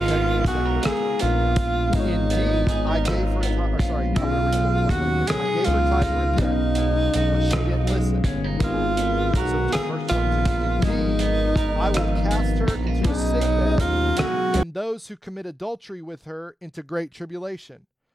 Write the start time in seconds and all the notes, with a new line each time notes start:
Already playing: G#1 G#3 B3 D#4 F4 A#4 F5
0.08 B3, closed hi-hat
0.45 B1 F#4 G#4, kick, closed hi-hat
0.66 A#4
0.82 A#1 F4, cross-stick, closed hi-hat
0.86 G#4
1.19 A#1 B3 F4, closed hi-hat
1.56 F4, kick, closed hi-hat
1.90 G#3 B3, kick, closed hi-hat
1.95 G#1 G#3 D#4 F4
2.00 C#5
2.30 B3, closed hi-hat
2.67 G#1 G#4, kick, closed hi-hat
2.87 A#4
3.04 F4, cross-stick, closed hi-hat
3.41 B3, closed hi-hat
3.79 A#1 F4, kick, closed hi-hat
4.13 B2 F#3 B3, kick, closed hi-hat
4.17 B1 C#4 D#4 F4
4.23 G#4
4.53 G#3, closed hi-hat
4.89 D#2 F#4, kick, closed hi-hat
5.27 C#2 C#4 G#4, cross-stick, closed hi-hat
5.45 D#4
5.64 C#2 G#3 F4, closed hi-hat
6.02 D#4, kick, closed hi-hat
6.34 F#3 B3
6.38 B1 B2 C#4 D#4, kick, closed hi-hat
6.44 F5
6.75 G#3, closed hi-hat
7.14 B1 F#4, closed hi-hat
7.50 D#4, cross-stick, closed hi-hat
7.87 G#3, closed hi-hat
8.24 G1 C#4, kick, closed hi-hat
8.44 D#4
8.57 D#3 A#4, kick, closed hi-hat
8.61 G#1 G#3 B3 D#4 F4
8.67 G4
8.74 G#4
8.97 B3, closed hi-hat
9.34 B1 A#4, kick, closed hi-hat
9.38 F#4
9.72 A#1 F4 G#4, cross-stick, closed hi-hat
10.09 A#1 B3 F4, closed hi-hat
10.45 F4, kick, closed hi-hat
10.79 F3 G#3, kick, closed hi-hat
10.83 G#1 B3 D#4
10.90 A#4
11.19 B3, closed hi-hat
11.56 G#1 A#4, kick, closed hi-hat
11.94 F4, cross-stick, closed hi-hat
12.31 B3, closed hi-hat
12.67 A#1 D#4, kick, closed hi-hat
12.87 F4
13.01 B2 F#3 B3, kick, closed hi-hat
13.06 B1 C#4 D4 D#4
13.11 G#4
13.15 D#4
13.41 F#3, closed hi-hat
13.78 D#2 D#4 F4, kick, closed hi-hat
14.16 C#2 G#3 F#4, cross-stick, closed hi-hat
14.53 C#2 F#3, closed hi-hat